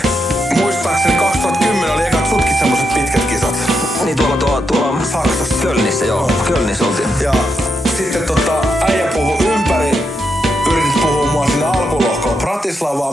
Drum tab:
HH |x-x-x-x-x-x-x-x-|x-x-x-x-x-x-x-x-|x-x-x-x-x-x-x-x-|x-x-x-x-x-x-x-x-|
SD |o---o---o---o---|o---o---o---o---|o---o---o---o---|o---o---o---o---|
BD |o-o-----o-o-----|o-o-----o-o-----|o-o-----o-o-----|o-o-----o-o-----|

HH |x-x-x-x-x-x-x-x-|x-x-x-x-x-x-x-x-|
SD |o---o--oo---o---|o---o---o---o---|
BD |o-o-----o-o-----|o-o-----o-o-----|